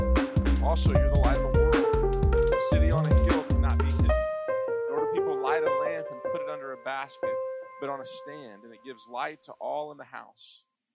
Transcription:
Already playing: 808-style bass C2, grand piano C5
0.17 snare, clap, closed hi-hat
0.36 808-style bass C2, kick, closed hi-hat
0.46 snare
0.56 closed hi-hat
0.76 closed hi-hat, open hi-hat
0.82 808-style bass C2, kick, closed hi-hat
0.89 closed hi-hat
0.95 808-style bass F1, grand piano D5, kick, closed hi-hat
1.15 808-style bass F1, kick, closed hi-hat
1.25 snare
1.35 grand piano C5, closed hi-hat
1.54 808-style bass F1, grand piano A#4, kick, closed hi-hat
1.74 snare, clap, closed hi-hat
1.83 grand piano A4
1.93 808-style bass F1, cross-stick, closed hi-hat
2.03 grand piano G4
2.13 closed hi-hat
2.23 808-style bass F1, kick
2.33 grand piano A#4, cross-stick, closed hi-hat
2.38 closed hi-hat
2.42 closed hi-hat
2.47 closed hi-hat
2.52 grand piano C5, closed hi-hat
2.72 808-style bass D#2, grand piano D5, kick, closed hi-hat
2.91 808-style bass D#3, closed hi-hat
2.98 closed hi-hat
3.04 closed hi-hat
3.11 808-style bass D2, grand piano C5, kick, closed hi-hat
3.18 closed hi-hat
3.24 closed hi-hat
3.31 snare, clap, closed hi-hat
3.50 808-style bass D#2, kick, closed hi-hat
3.70 closed hi-hat
3.80 cross-stick
3.90 open hi-hat
3.99 808-style bass D#2, kick
4.09 grand piano D#5
4.48 grand piano C5
4.68 grand piano A#4
4.98 grand piano A4
5.17 grand piano G4
5.47 grand piano A#4
5.66 grand piano C5
5.86 grand piano D5
6.25 grand piano C5
7.23 grand piano C5

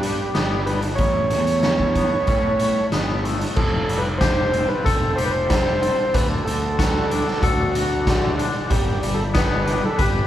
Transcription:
Already playing: picked electric bass G2, clean electric guitar B3 D4, string machine D5 G5 B5
0.01 clean electric guitar G3, transistor combo organ G4, closed hi-hat
0.34 picked electric bass G1, clean electric guitar B3, snare, closed hi-hat
0.66 clean electric guitar G3, transistor combo organ B4, closed hi-hat
0.82 closed hi-hat
0.95 picked electric bass A1, clean electric guitar A2, transistor combo organ C#5, kick, closed hi-hat
1.00 string machine C#5 A5 B5
1.30 picked electric bass E2, clean electric guitar A3, closed hi-hat
1.47 closed hi-hat
1.63 clean electric guitar C#4, snare, closed hi-hat
1.80 kick
1.95 clean electric guitar B3, kick, closed hi-hat
2.27 picked electric bass A2, clean electric guitar C#4, kick, closed hi-hat
2.59 clean electric guitar A3, closed hi-hat
2.92 picked electric bass G1, clean electric guitar B3, snare, closed hi-hat
3.25 clean electric guitar A3, closed hi-hat
3.41 closed hi-hat
3.56 picked electric bass F1, clean electric guitar F3, transistor combo organ A4, string machine F5 G5 A5, kick, crash
3.88 picked electric bass F1, clean electric guitar G3, closed hi-hat
3.98 transistor combo organ B4
4.18 clean electric guitar G4, transistor combo organ C5, kick, snare, closed hi-hat
4.52 clean electric guitar C4, closed hi-hat
4.68 transistor combo organ B4
4.85 picked electric bass F1, transistor combo organ A4, clean electric guitar A4, kick, closed hi-hat
5.16 clean electric guitar G4, transistor combo organ C5, closed hi-hat
5.26 transistor combo organ B4
5.31 transistor combo organ C5
5.50 clean electric guitar G3, kick, snare, closed hi-hat
5.82 clean electric guitar C4, closed hi-hat
6.14 picked electric bass D2, clean electric guitar D3, transistor combo organ B4, string machine D5 F#5, kick, closed hi-hat
6.45 picked electric bass D2, clean electric guitar D3, transistor combo organ A4, closed hi-hat
6.79 clean electric guitar F#4, kick, snare, closed hi-hat
7.10 clean electric guitar D4, closed hi-hat
7.28 snare
7.41 picked electric bass D2, transistor combo organ F#4, clean electric guitar A4, kick, closed hi-hat
7.75 clean electric guitar F#4, closed hi-hat
8.07 clean electric guitar D3, kick, snare, closed hi-hat
8.38 clean electric guitar D4, closed hi-hat
8.70 picked electric bass G1, clean electric guitar G3, transistor combo organ G4, string machine G5 B5, kick, closed hi-hat, low conga
9.02 picked electric bass G1, clean electric guitar G3, closed hi-hat
9.14 transistor combo organ A4
9.34 clean electric guitar B3, transistor combo organ B4, kick, snare, closed hi-hat
9.66 clean electric guitar D4, closed hi-hat, low conga
9.82 transistor combo organ A4, high conga
9.98 picked electric bass G1, transistor combo organ G4, clean electric guitar B4, kick, closed hi-hat

